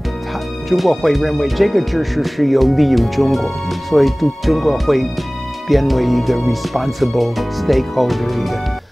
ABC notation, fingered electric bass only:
X:1
M:4/4
L:1/16
Q:"Swing 16ths" 1/4=82
K:Blyd
V:1 name="Fingered electric bass" clef=bass
B,,,4 z2 C,,3 z B,,, B,, z2 E,,,2 | F,,,6- F,,, z B,,,2 z A,,, B,,,2 z =A,,, | A,,,6- A,,, z G,,, D,,2 z =G,,,4 |]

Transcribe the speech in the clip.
他中国会认为这个秩序是有利于中国，嗯，所以都中国会。变为一个 responsible stakeholder，一个